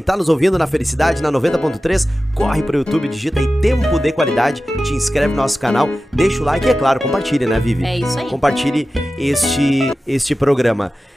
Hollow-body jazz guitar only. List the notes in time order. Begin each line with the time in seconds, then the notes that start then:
3.37 G#4
3.71 B4
3.84 D#5
4.20 C#5
4.31 B4
4.68 A4
4.78 G#4
6.18 G#4
6.53 B4
6.64 D#5
7.01 C#5
7.13 B4
7.47 A4 B4
7.54 A4 B4
8.96 B4
9.33 D5
9.44 F#5
9.81 E5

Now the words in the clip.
Tá nos ouvindo na Felicidade, na 90.3. Corre pro YouTube, digita aí Tempo de Qualidade. Te inscreve no nosso canal. Deixa o like e, é claro, compartilha, né, Vivi? É isso aí. Compartilhe este, este programa.